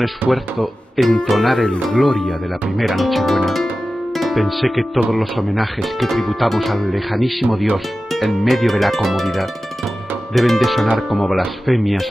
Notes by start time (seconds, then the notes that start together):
Already playing: A4
0.22 frame drum
0.48 frame drum
1.02 F4, frame drum
1.27 A4, frame drum
1.81 D4, frame drum
2.62 frame drum
2.88 A#3, frame drum
2.98 C4
3.16 D4
3.28 E4
3.43 frame drum
3.48 E4
3.56 F4
3.70 frame drum
4.15 E4
4.22 D4, frame drum
5.03 frame drum
5.29 frame drum
5.82 A4, frame drum
6.02 G4
6.09 F4, frame drum
6.52 E4
6.63 F4, frame drum
7.43 frame drum
7.70 frame drum
7.84 A4
8.11 A#4
8.24 frame drum
8.50 C5, frame drum
8.69 D5
8.82 C5
8.93 D5
9.03 E5, frame drum
9.19 D5
9.26 D5
9.34 D5
9.40 D5
9.48 D5
9.55 D5
9.63 D5
9.71 D5
9.78 D5
9.83 D5, frame drum
10.10 frame drum
10.37 D5
10.49 C5
10.64 A4, frame drum
10.78 D4
10.91 frame drum
11.45 frame drum
11.99 C5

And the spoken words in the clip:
esfuerzo entonar el gloria de la primera Nochebuena, pensé que todos los homenajes que tributamos al lejanísimo Dios en medio de la comodidad deben de sonar como blasfemias